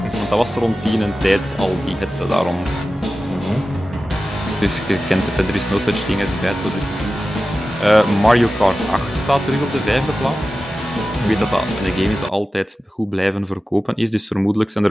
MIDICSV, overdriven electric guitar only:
0, 0, Header, 1, 2, 480
1, 0, Start_track
1, 0, Tempo, 361446
1, 1616, Time_signature, 4, 2, 24, 8
1, 16317, End_track
2, 0, Start_track
2, 0, Title_t, "Overdriven electric guitar"
2, 0, Program_c, 0, 29
2, 1611, Note_on_c, 0, 49, 83
2, 1617, Note_on_c, 0, 56, 96
2, 1626, Note_on_c, 0, 61, 92
2, 1806, Note_off_c, 0, 49, 0
2, 1809, Note_off_c, 0, 56, 0
2, 1813, Note_off_c, 0, 61, 0
2, 3529, Note_on_c, 0, 42, 83
2, 3535, Note_on_c, 0, 49, 81
2, 3542, Note_on_c, 0, 54, 104
2, 3725, Note_off_c, 0, 42, 0
2, 3728, Note_off_c, 0, 49, 0
2, 3731, Note_off_c, 0, 54, 0
2, 5448, Note_on_c, 0, 44, 90
2, 5455, Note_on_c, 0, 51, 82
2, 5458, Note_on_c, 0, 56, 92
2, 5685, Note_off_c, 0, 44, 0
2, 5693, Note_off_c, 0, 51, 0
2, 5696, Note_off_c, 0, 56, 0
2, 5701, Note_on_c, 0, 44, 73
2, 5709, Note_on_c, 0, 51, 79
2, 5712, Note_on_c, 0, 56, 86
2, 5921, Note_off_c, 0, 44, 0
2, 5924, Note_off_c, 0, 51, 0
2, 5930, Note_off_c, 0, 56, 0
2, 5937, Note_on_c, 0, 44, 93
2, 5940, Note_on_c, 0, 51, 89
2, 5946, Note_on_c, 0, 56, 114
2, 6156, Note_off_c, 0, 44, 0
2, 6161, Note_on_c, 0, 40, 98
2, 6163, Note_off_c, 0, 51, 0
2, 6166, Note_off_c, 0, 56, 0
2, 6175, Note_on_c, 0, 47, 100
2, 6175, Note_on_c, 0, 52, 102
2, 6382, Note_off_c, 0, 40, 0
2, 6392, Note_off_c, 0, 47, 0
2, 6392, Note_off_c, 0, 52, 0
2, 6398, Note_on_c, 0, 40, 99
2, 6408, Note_on_c, 0, 47, 110
2, 6408, Note_on_c, 0, 52, 103
2, 6627, Note_off_c, 0, 40, 0
2, 6633, Note_off_c, 0, 47, 0
2, 6643, Note_on_c, 0, 40, 80
2, 6645, Note_off_c, 0, 52, 0
2, 6649, Note_on_c, 0, 47, 83
2, 6660, Note_on_c, 0, 52, 99
2, 6872, Note_off_c, 0, 40, 0
2, 6883, Note_off_c, 0, 47, 0
2, 6883, Note_off_c, 0, 52, 0
2, 6888, Note_on_c, 0, 40, 93
2, 6899, Note_on_c, 0, 47, 99
2, 6899, Note_on_c, 0, 52, 95
2, 7117, Note_off_c, 0, 40, 0
2, 7122, Note_off_c, 0, 47, 0
2, 7122, Note_off_c, 0, 52, 0
2, 7136, Note_on_c, 0, 47, 100
2, 7140, Note_on_c, 0, 54, 116
2, 7151, Note_on_c, 0, 59, 112
2, 7361, Note_off_c, 0, 47, 0
2, 7375, Note_off_c, 0, 59, 0
2, 7377, Note_off_c, 0, 54, 0
2, 7377, Note_on_c, 0, 47, 84
2, 7391, Note_on_c, 0, 59, 96
2, 7393, Note_on_c, 0, 54, 88
2, 7594, Note_off_c, 0, 47, 0
2, 7598, Note_off_c, 0, 54, 0
2, 7607, Note_off_c, 0, 59, 0
2, 7610, Note_on_c, 0, 47, 76
2, 7614, Note_on_c, 0, 54, 84
2, 7623, Note_on_c, 0, 59, 91
2, 7846, Note_off_c, 0, 47, 0
2, 7851, Note_off_c, 0, 54, 0
2, 7853, Note_off_c, 0, 59, 0
2, 7862, Note_on_c, 0, 47, 88
2, 7867, Note_on_c, 0, 54, 94
2, 7869, Note_on_c, 0, 59, 93
2, 8083, Note_off_c, 0, 47, 0
2, 8091, Note_off_c, 0, 54, 0
2, 8095, Note_off_c, 0, 59, 0
2, 8099, Note_on_c, 0, 47, 89
2, 8107, Note_on_c, 0, 54, 96
2, 8110, Note_on_c, 0, 59, 101
2, 8321, Note_off_c, 0, 47, 0
2, 8325, Note_off_c, 0, 54, 0
2, 8327, Note_off_c, 0, 59, 0
2, 8336, Note_on_c, 0, 42, 106
2, 8341, Note_on_c, 0, 49, 98
2, 8344, Note_on_c, 0, 54, 107
2, 8561, Note_off_c, 0, 42, 0
2, 8575, Note_off_c, 0, 49, 0
2, 8577, Note_on_c, 0, 42, 86
2, 8579, Note_off_c, 0, 54, 0
2, 8591, Note_on_c, 0, 49, 93
2, 8595, Note_on_c, 0, 54, 85
2, 8789, Note_off_c, 0, 42, 0
2, 8793, Note_off_c, 0, 49, 0
2, 8797, Note_off_c, 0, 54, 0
2, 8805, Note_on_c, 0, 42, 98
2, 8808, Note_on_c, 0, 49, 85
2, 8813, Note_on_c, 0, 54, 94
2, 9025, Note_off_c, 0, 42, 0
2, 9033, Note_off_c, 0, 49, 0
2, 9041, Note_on_c, 0, 42, 96
2, 9043, Note_off_c, 0, 54, 0
2, 9049, Note_on_c, 0, 49, 98
2, 9059, Note_on_c, 0, 54, 95
2, 9266, Note_off_c, 0, 42, 0
2, 9272, Note_on_c, 0, 44, 85
2, 9276, Note_off_c, 0, 49, 0
2, 9281, Note_off_c, 0, 54, 0
2, 9284, Note_on_c, 0, 51, 89
2, 9286, Note_on_c, 0, 56, 90
2, 9500, Note_off_c, 0, 44, 0
2, 9507, Note_off_c, 0, 51, 0
2, 9513, Note_off_c, 0, 56, 0
2, 9516, Note_on_c, 0, 44, 94
2, 9523, Note_on_c, 0, 51, 81
2, 9529, Note_on_c, 0, 56, 99
2, 9745, Note_off_c, 0, 44, 0
2, 9754, Note_off_c, 0, 51, 0
2, 9759, Note_off_c, 0, 56, 0
2, 9761, Note_on_c, 0, 44, 97
2, 9770, Note_on_c, 0, 51, 99
2, 9775, Note_on_c, 0, 56, 110
2, 9991, Note_off_c, 0, 44, 0
2, 9996, Note_off_c, 0, 51, 0
2, 9996, Note_on_c, 0, 40, 98
2, 9998, Note_off_c, 0, 56, 0
2, 10003, Note_on_c, 0, 52, 112
2, 10007, Note_on_c, 0, 47, 100
2, 10212, Note_off_c, 0, 47, 0
2, 10215, Note_off_c, 0, 40, 0
2, 10221, Note_off_c, 0, 52, 0
2, 10228, Note_on_c, 0, 47, 96
2, 10231, Note_on_c, 0, 40, 101
2, 10237, Note_on_c, 0, 52, 98
2, 10451, Note_off_c, 0, 40, 0
2, 10459, Note_off_c, 0, 47, 0
2, 10461, Note_off_c, 0, 52, 0
2, 10467, Note_on_c, 0, 40, 93
2, 10475, Note_on_c, 0, 47, 91
2, 10477, Note_on_c, 0, 52, 98
2, 10700, Note_off_c, 0, 40, 0
2, 10708, Note_off_c, 0, 47, 0
2, 10716, Note_on_c, 0, 40, 93
2, 10717, Note_off_c, 0, 52, 0
2, 10724, Note_on_c, 0, 47, 100
2, 10733, Note_on_c, 0, 52, 99
2, 10949, Note_off_c, 0, 40, 0
2, 10949, Note_off_c, 0, 47, 0
2, 10957, Note_off_c, 0, 52, 0
2, 10965, Note_on_c, 0, 47, 92
2, 10965, Note_on_c, 0, 54, 115
2, 10970, Note_on_c, 0, 59, 115
2, 11193, Note_off_c, 0, 47, 0
2, 11196, Note_off_c, 0, 54, 0
2, 11199, Note_off_c, 0, 59, 0
2, 11209, Note_on_c, 0, 47, 87
2, 11212, Note_on_c, 0, 54, 85
2, 11215, Note_on_c, 0, 59, 88
2, 11417, Note_off_c, 0, 47, 0
2, 11417, Note_off_c, 0, 54, 0
2, 11420, Note_off_c, 0, 59, 0
2, 11433, Note_on_c, 0, 47, 82
2, 11433, Note_on_c, 0, 54, 86
2, 11436, Note_on_c, 0, 59, 92
2, 11658, Note_off_c, 0, 47, 0
2, 11660, Note_off_c, 0, 54, 0
2, 11668, Note_off_c, 0, 59, 0
2, 11674, Note_on_c, 0, 47, 94
2, 11676, Note_on_c, 0, 54, 97
2, 11684, Note_on_c, 0, 59, 90
2, 11890, Note_off_c, 0, 47, 0
2, 11898, Note_off_c, 0, 54, 0
2, 11900, Note_off_c, 0, 59, 0
2, 11906, Note_on_c, 0, 47, 77
2, 11914, Note_on_c, 0, 54, 104
2, 11916, Note_on_c, 0, 59, 100
2, 12138, Note_on_c, 0, 42, 92
2, 12139, Note_off_c, 0, 54, 0
2, 12141, Note_off_c, 0, 47, 0
2, 12146, Note_on_c, 0, 49, 108
2, 12149, Note_off_c, 0, 59, 0
2, 12155, Note_on_c, 0, 54, 92
2, 12365, Note_off_c, 0, 42, 0
2, 12374, Note_off_c, 0, 54, 0
2, 12375, Note_off_c, 0, 49, 0
2, 12381, Note_on_c, 0, 42, 86
2, 12390, Note_on_c, 0, 54, 86
2, 12391, Note_on_c, 0, 49, 98
2, 12616, Note_off_c, 0, 42, 0
2, 12617, Note_off_c, 0, 49, 0
2, 12626, Note_off_c, 0, 54, 0
2, 12632, Note_on_c, 0, 42, 87
2, 12633, Note_on_c, 0, 49, 89
2, 12641, Note_on_c, 0, 54, 96
2, 12849, Note_off_c, 0, 42, 0
2, 12855, Note_off_c, 0, 49, 0
2, 12860, Note_off_c, 0, 54, 0
2, 12865, Note_on_c, 0, 42, 96
2, 12871, Note_on_c, 0, 49, 99
2, 12876, Note_on_c, 0, 54, 97
2, 13101, Note_off_c, 0, 42, 0
2, 13106, Note_on_c, 0, 44, 88
2, 13107, Note_off_c, 0, 49, 0
2, 13109, Note_off_c, 0, 54, 0
2, 13115, Note_on_c, 0, 51, 88
2, 13122, Note_on_c, 0, 56, 87
2, 13327, Note_off_c, 0, 44, 0
2, 13341, Note_off_c, 0, 51, 0
2, 13341, Note_off_c, 0, 56, 0
2, 13343, Note_on_c, 0, 44, 82
2, 13357, Note_on_c, 0, 51, 82
2, 13357, Note_on_c, 0, 56, 92
2, 13565, Note_off_c, 0, 44, 0
2, 13580, Note_off_c, 0, 51, 0
2, 13581, Note_off_c, 0, 56, 0
2, 13581, Note_on_c, 0, 44, 84
2, 13596, Note_on_c, 0, 51, 102
2, 13597, Note_on_c, 0, 56, 99
2, 13810, Note_off_c, 0, 44, 0
2, 13816, Note_on_c, 0, 40, 98
2, 13822, Note_off_c, 0, 51, 0
2, 13828, Note_on_c, 0, 47, 107
2, 13830, Note_off_c, 0, 56, 0
2, 13836, Note_on_c, 0, 52, 107
2, 14059, Note_off_c, 0, 40, 0
2, 14061, Note_off_c, 0, 47, 0
2, 14070, Note_off_c, 0, 52, 0
2, 14075, Note_on_c, 0, 40, 93
2, 14077, Note_on_c, 0, 47, 109
2, 14086, Note_on_c, 0, 52, 112
2, 14304, Note_off_c, 0, 40, 0
2, 14309, Note_off_c, 0, 47, 0
2, 14317, Note_off_c, 0, 52, 0
2, 14320, Note_on_c, 0, 40, 97
2, 14325, Note_on_c, 0, 47, 86
2, 14333, Note_on_c, 0, 52, 93
2, 14549, Note_off_c, 0, 40, 0
2, 14555, Note_off_c, 0, 47, 0
2, 14564, Note_off_c, 0, 52, 0
2, 14565, Note_on_c, 0, 40, 85
2, 14571, Note_on_c, 0, 47, 90
2, 14580, Note_on_c, 0, 52, 109
2, 14779, Note_off_c, 0, 47, 0
2, 14792, Note_off_c, 0, 52, 0
2, 14795, Note_off_c, 0, 40, 0
2, 14795, Note_on_c, 0, 47, 105
2, 14798, Note_on_c, 0, 54, 110
2, 14805, Note_on_c, 0, 59, 123
2, 15005, Note_off_c, 0, 54, 0
2, 15007, Note_off_c, 0, 47, 0
2, 15010, Note_off_c, 0, 59, 0
2, 15021, Note_on_c, 0, 54, 93
2, 15023, Note_on_c, 0, 47, 93
2, 15026, Note_on_c, 0, 59, 99
2, 15254, Note_off_c, 0, 47, 0
2, 15260, Note_off_c, 0, 54, 0
2, 15269, Note_off_c, 0, 59, 0
2, 15270, Note_on_c, 0, 47, 83
2, 15276, Note_on_c, 0, 54, 74
2, 15284, Note_on_c, 0, 59, 83
2, 15505, Note_off_c, 0, 47, 0
2, 15510, Note_off_c, 0, 54, 0
2, 15514, Note_off_c, 0, 59, 0
2, 15521, Note_on_c, 0, 47, 88
2, 15526, Note_on_c, 0, 54, 109
2, 15530, Note_on_c, 0, 59, 97
2, 15744, Note_off_c, 0, 47, 0
2, 15745, Note_off_c, 0, 54, 0
2, 15749, Note_off_c, 0, 59, 0
2, 15760, Note_on_c, 0, 47, 96
2, 15761, Note_on_c, 0, 54, 91
2, 15765, Note_on_c, 0, 59, 93
2, 15994, Note_off_c, 0, 47, 0
2, 15994, Note_off_c, 0, 54, 0
2, 15996, Note_off_c, 0, 59, 0
2, 15999, Note_on_c, 0, 42, 101
2, 16005, Note_on_c, 0, 49, 108
2, 16013, Note_on_c, 0, 54, 123
2, 16232, Note_off_c, 0, 42, 0
2, 16237, Note_off_c, 0, 49, 0
2, 16242, Note_off_c, 0, 54, 0
2, 16248, Note_on_c, 0, 42, 90
2, 16253, Note_on_c, 0, 49, 91
2, 16258, Note_on_c, 0, 54, 104
2, 16317, Note_off_c, 0, 42, 0
2, 16317, Note_off_c, 0, 49, 0
2, 16317, Note_off_c, 0, 54, 0
2, 16317, End_track
0, 0, End_of_file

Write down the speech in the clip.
Want dat was rond tien een tijd al die hetze daar rond. Mm Dus je kent het, er is no such thing as bad publicity. Uh, Mario Kart 8 staat terug op de vijfde plaats. Ik weet mhm. dat dat een game is dat altijd goed blijven verkopen is, dus vermoedelijk zijn er